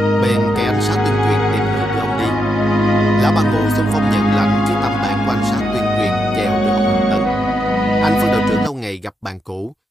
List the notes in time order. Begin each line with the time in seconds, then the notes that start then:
Already playing: G#1 G#2 G#3 A#3 D#4 A#4 D#5 A#5
0.14 F#3 A#3
0.35 D#4
0.54 G#1 G#2 D#4 F#4 G#4 F#5 G#5 A#5
0.77 F#4
0.96 A#3 C#4
1.18 F#4
1.38 A#4
1.59 F#4
1.77 A#3 F#4 F#5
1.99 F#4
2.19 G#2 B3 D#4 F4 D#5 F5 B5
2.41 D#4
2.60 G#3
2.81 D#4
3.00 G#3 G#4
3.23 D#4
3.43 G#3 B3 D#4 D#5
3.67 D#4
3.86 G#2 C#4 D#4 F4 G#4 C#5 F5 G#5
4.11 F4
4.29 G#3 C#4
4.52 F4
4.70 B3 G#4
4.94 F4
5.15 G#3 A#3
5.39 F4
5.59 G#1 G#2 G#3 A#3 F#4 D#5 F#5 D#6
5.82 D#4
6.01 F#3
6.23 D#4
6.43 G#3 F#4 C#5 C#6
6.65 D#4
6.84 F#3 A#3
7.07 D#4
7.25 G#2 B3 D#4 B4 D#5 B5
7.48 D#4
7.67 F#3
7.87 D#4
8.07 F#4
8.28 D#4
8.48 F#3